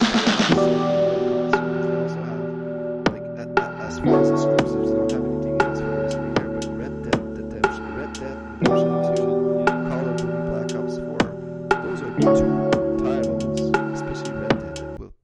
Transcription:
0.01 snare medium
0.14 snare medium
0.27 snare medium
0.39 snare medium
0.48 3.02 E1 loud
0.48 4.02 E3 medium
0.48 4.03 B3 medium
0.48 kick loud
0.53 4.04 F#4 medium
0.53 4.06 G4 medium
0.57 4.07 D5 medium
1.53 cross-stick loud
3.06 3.84 E1 loud
3.06 kick medium
3.57 cross-stick loud
3.82 4.07 E2 medium
4.04 8.09 D3 medium
4.04 8.10 B3 medium
4.04 8.11 E4 medium
4.09 8.12 F#4 medium
4.09 8.13 A4 medium
4.09 8.13 C#5 medium
4.58 6.33 D2 loud
4.58 kick loud
4.58 closed hi-hat medium
5.09 closed hi-hat medium
5.60 cross-stick loud
5.60 closed hi-hat medium
6.11 closed hi-hat medium
6.36 7.10 D2 medium
6.36 kick medium
6.62 closed hi-hat medium
7.13 8.62 D2 loud
7.13 kick medium
7.13 closed hi-hat medium
7.64 cross-stick loud
7.64 closed hi-hat medium
8.15 closed hi-hat medium
8.62 12.16 E3 medium
8.62 12.17 B3 medium
8.62 closed hi-hat medium
8.66 10.45 E1 loud
8.66 12.18 F#4 medium
8.66 12.19 G4 medium
8.66 kick loud
8.71 12.20 D5 medium
9.16 closed hi-hat medium
9.67 cross-stick loud
9.67 closed hi-hat medium
10.18 closed hi-hat medium
10.44 10.83 D1 medium
10.69 closed hi-hat medium
10.82 11.18 E1 medium
11.20 12.18 E1 loud
11.20 kick medium
11.20 closed hi-hat medium
11.71 cross-stick loud
11.71 closed hi-hat medium
12.17 14.97 D3 medium
12.17 14.97 A3 medium
12.22 14.97 E4 medium
12.22 14.97 F#4 medium
12.22 closed hi-hat medium
12.27 14.97 C#5 medium
12.73 13.25 D2 loud
12.73 kick loud
12.73 closed hi-hat medium
13.23 13.50 E2 medium
13.23 closed hi-hat soft
13.40 closed hi-hat medium
13.49 13.73 D2 medium
13.57 closed hi-hat medium
13.74 cross-stick loud
13.74 closed hi-hat medium
14.25 closed hi-hat medium
14.50 14.97 D2 loud
14.50 kick medium
14.76 closed hi-hat medium

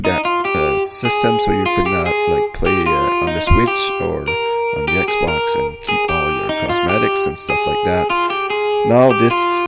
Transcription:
0.05 0.20 D#4 loud
0.25 0.40 F4 medium
0.45 0.83 G4 medium
1.05 1.62 G#4 medium
1.66 1.81 F4 loud
1.86 2.01 G4 medium
2.06 2.44 G#4 medium
2.66 2.82 G4 medium
2.86 3.24 F4 medium
3.27 3.42 D#4 loud
3.47 3.62 F4 medium
3.67 4.05 G4 medium
4.28 4.84 A#4 medium
4.88 5.03 G4 loud
5.08 5.23 G#4 medium
5.28 5.66 A#4 medium
5.89 6.04 G#4 medium
6.09 6.47 G4 medium
6.49 6.64 D#4 loud
6.69 6.85 F4 medium
6.89 7.27 G4 medium
7.50 8.06 G#4 medium
8.10 8.25 F4 loud
8.30 8.45 G4 medium
8.50 8.88 G#4 medium
9.11 9.26 G4 medium
9.31 9.66 F4 medium

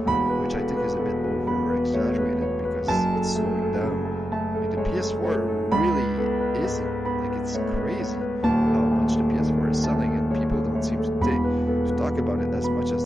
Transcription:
0.06 2.84 E1 medium
0.06 2.84 E2 medium
0.06 0.45 B5 loud
0.29 0.67 B4 medium
0.53 1.28 B3 medium
0.53 0.77 A4 medium
0.77 1.14 B4 medium
0.99 1.75 B2 medium
0.99 1.23 A4 medium
1.23 1.62 B4 medium
1.47 2.23 B3 medium
1.47 1.85 B5 medium
1.69 2.08 B4 medium
1.94 2.41 A3 medium
1.94 2.32 C#5 medium
2.18 2.55 B4 medium
2.41 2.88 B3 medium
2.41 2.79 C#5 medium
2.65 2.88 B4 medium
2.87 5.64 F#1 medium
2.87 5.65 F#2 medium
2.87 3.26 A5 loud
3.13 3.50 A4 medium
3.35 4.11 A3 medium
3.35 3.59 G#4 medium
3.62 3.98 A4 medium
3.82 4.58 C#3 medium
3.82 4.06 G#4 medium
4.05 4.43 A4 medium
4.32 5.05 A3 medium
4.32 4.68 A5 medium
4.55 4.91 A4 medium
4.77 5.23 G#3 medium
4.77 5.14 C#5 medium
5.00 5.37 A4 medium
5.24 5.70 A3 medium
5.24 5.60 C#5 medium
5.48 5.70 A4 medium
5.72 8.40 C#2 medium
5.72 6.07 B5 loud
5.95 6.29 B4 medium
6.18 6.89 B3 medium
6.18 6.39 A4 medium
6.40 6.75 B4 medium
6.63 7.35 G#2 medium
6.63 6.84 A4 medium
6.84 7.20 B4 medium
7.05 7.79 B3 medium
7.05 7.42 B5 medium
7.30 7.66 B4 medium
7.54 7.98 A3 medium
7.54 7.89 C#5 medium
7.77 8.12 B4 medium
7.99 8.44 B3 medium
7.99 8.35 C#5 medium
8.21 8.43 B4 medium
8.43 11.15 D#1 medium
8.43 11.15 D#2 medium
8.43 8.80 A5 medium
8.66 9.03 A4 medium
8.91 9.64 A3 medium
8.91 9.13 G#4 medium
9.14 9.50 A4 medium
9.38 10.10 D#3 medium
9.38 9.60 G#4 medium
9.61 9.96 A4 medium
9.84 10.56 A3 medium
9.84 10.19 A5 medium
10.08 10.42 A4 medium
10.30 10.75 G#3 soft
10.30 10.66 C#5 medium
10.52 10.87 A4 medium
10.75 11.20 A3 medium
10.75 11.11 C#5 medium
10.98 11.20 A4 medium
11.21 13.04 E1 medium
11.21 13.04 E2 medium
11.21 11.58 B5 medium
11.44 11.81 B4 medium
11.67 12.44 B3 medium
11.67 11.91 A4 soft
11.90 12.29 B4 medium
12.16 12.95 B2 soft
12.16 12.40 A4 soft
12.38 12.78 B4 medium
12.64 13.04 B3 medium
12.64 13.04 B5 medium
12.90 13.04 B4 soft

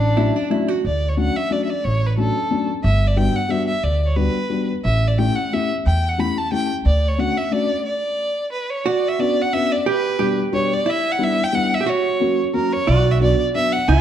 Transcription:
0.00 0.28 A1 medium
0.00 0.47 D4 medium
0.00 0.13 F#4 medium
0.17 0.35 F#3 medium
0.17 0.35 A3 soft
0.17 0.35 C#4 soft
0.17 0.35 D4 medium
0.17 0.36 E4 medium
0.36 0.51 D4 medium
0.50 0.68 F#3 medium
0.50 0.69 A3 medium
0.50 0.68 C#4 medium
0.50 0.69 D4 medium
0.50 0.68 E4 medium
0.68 0.84 F#4 medium
0.85 1.28 D2 medium
0.85 1.10 D5 medium
1.09 1.19 C#5 medium
1.17 1.35 F#3 medium
1.17 1.35 A3 soft
1.17 1.35 C#4 soft
1.17 1.35 D4 medium
1.17 1.38 F#5 medium
1.36 1.54 E5 medium
1.50 1.68 F#3 medium
1.50 1.68 A3 soft
1.50 1.68 C#4 soft
1.50 1.69 D4 medium
1.50 1.64 D5 medium
1.64 1.71 E5 medium
1.70 1.86 D5 medium
1.84 2.28 A1 medium
1.84 2.08 C#5 medium
2.06 2.17 B4 medium
2.17 2.35 F#3 medium
2.17 2.35 A3 soft
2.17 2.35 C#4 medium
2.17 2.35 D4 medium
2.17 2.65 A4 medium
2.50 2.68 F#3 soft
2.50 2.68 A3 medium
2.50 2.68 C#4 medium
2.50 2.68 D4 medium
2.84 3.27 G1 medium
2.84 3.09 E5 medium
3.07 3.18 D5 medium
3.17 3.34 G3 medium
3.17 3.35 B3 medium
3.17 3.34 D4 medium
3.17 3.34 F#4 medium
3.17 3.37 G5 medium
3.35 3.52 F#5 medium
3.49 3.67 G3 medium
3.49 3.67 B3 soft
3.49 3.68 D4 soft
3.49 3.67 F#4 medium
3.49 3.67 E5 medium
3.67 3.85 E5 medium
3.83 4.27 D2 medium
3.83 4.03 D5 medium
4.03 4.17 C#5 medium
4.03 4.07 D5 medium
4.16 4.34 G3 medium
4.16 4.34 B3 soft
4.16 4.34 D4 soft
4.16 4.35 F#4 medium
4.16 4.68 B4 medium
4.50 4.68 G3 soft
4.50 4.68 B3 soft
4.50 4.68 D4 soft
4.50 4.68 F#4 soft
4.85 5.28 A1 medium
4.85 5.09 E5 loud
5.08 5.20 D5 medium
5.18 5.36 A3 medium
5.18 5.36 C#4 soft
5.18 5.36 E4 soft
5.18 5.36 G4 soft
5.18 5.37 G5 medium
5.35 5.55 F#5 medium
5.53 5.70 A3 soft
5.53 5.70 C#4 medium
5.53 5.70 E4 soft
5.53 5.70 G4 medium
5.53 5.70 E5 medium
5.86 6.29 E2 medium
5.86 6.10 G5 loud
6.08 6.21 F#5 medium
6.18 6.36 A3 medium
6.18 6.36 C#4 soft
6.18 6.36 E4 medium
6.18 6.36 G4 medium
6.18 6.39 B5 medium
6.38 6.52 A5 medium
6.52 6.69 A3 medium
6.52 6.69 C#4 medium
6.52 6.69 E4 medium
6.52 6.69 G4 medium
6.52 6.69 G5 loud
6.85 7.29 D2 medium
6.85 7.10 D5 medium
7.08 7.21 C#5 medium
7.18 7.36 A3 medium
7.18 7.36 C#4 soft
7.18 7.36 D4 soft
7.18 7.36 F#4 medium
7.18 7.39 F#5 medium
7.37 7.54 E5 medium
7.51 7.69 A3 medium
7.51 7.69 C#4 medium
7.51 7.69 D4 soft
7.51 7.69 F#4 medium
7.51 7.85 D5 medium
7.86 8.48 D5 medium
8.52 8.71 B4 medium
8.70 8.88 C#5 medium
8.86 9.82 F#4 medium
8.86 9.10 D5 medium
9.08 9.21 E5 medium
9.19 9.37 B3 medium
9.19 9.37 C#4 soft
9.19 9.37 D4 medium
9.19 9.37 F#4 medium
9.19 9.43 D5 medium
9.41 9.54 F#5 medium
9.53 9.71 B3 medium
9.53 9.71 C#4 medium
9.53 9.71 D4 medium
9.53 9.71 F#4 medium
9.53 9.73 E5 loud
9.72 9.87 D5 medium
9.86 10.17 G4 medium
9.86 10.35 B4 medium
10.19 10.37 B2 medium
10.19 10.37 G3 medium
10.19 10.37 B3 medium
10.19 10.37 D4 medium
10.19 10.86 G4 medium
10.19 10.37 G4 medium
10.52 10.70 B2 medium
10.52 10.71 G3 medium
10.52 10.71 B3 medium
10.52 10.71 D4 medium
10.52 10.71 G4 medium
10.52 10.75 C#5 medium
10.73 10.91 D5 medium
10.86 11.80 E4 medium
10.86 11.13 E5 loud
11.11 11.25 F#5 medium
11.19 11.37 G3 medium
11.19 11.37 B3 medium
11.19 11.37 D4 soft
11.19 11.37 E4 medium
11.23 11.45 E5 loud
11.44 11.56 G5 loud
11.53 11.71 G3 medium
11.53 11.71 B3 soft
11.53 11.71 D4 medium
11.53 11.71 E4 medium
11.53 11.75 F#5 loud
11.74 11.91 E5 medium
11.81 11.86 G4 medium
11.86 12.67 F#4 medium
11.86 12.39 C#5 loud
12.20 12.38 F#3 medium
12.20 12.38 A#3 medium
12.20 12.38 C#4 medium
12.20 12.38 F#4 medium
12.54 12.72 F#3 medium
12.54 12.72 A#3 soft
12.54 12.72 C#4 soft
12.54 12.72 F#4 medium
12.54 12.74 A#4 medium
12.72 12.90 C#5 medium
12.87 13.31 B1 medium
12.87 13.55 F#4 medium
12.87 13.12 D5 loud
13.11 13.22 E5 medium
13.21 13.39 F#3 medium
13.21 13.39 B3 medium
13.21 13.39 D4 medium
13.21 13.39 F#4 medium
13.21 13.43 D5 medium
13.55 13.73 F#3 medium
13.55 13.73 B3 medium
13.55 13.73 D4 medium
13.55 13.84 E4 medium
13.55 13.73 F#4 medium
13.55 13.74 E5 loud
13.72 13.89 F#5 medium
13.88 14.00 C#2 medium
13.88 14.00 F4 medium
13.88 14.00 G#5 loud

